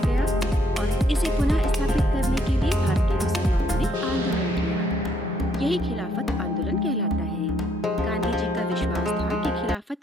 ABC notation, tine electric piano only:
X:1
M:4/4
L:1/16
Q:"Swing 16ths" 1/4=123
K:Fm
V:1 name="Tine electric piano"
[GAe]3 [Ge]6- [Ge] [GAe]6 | [GAe] z2 [GAe]12- [GAe] | [F,GAce]16- | [F,GAce]16 |
[F,GAce]16 |]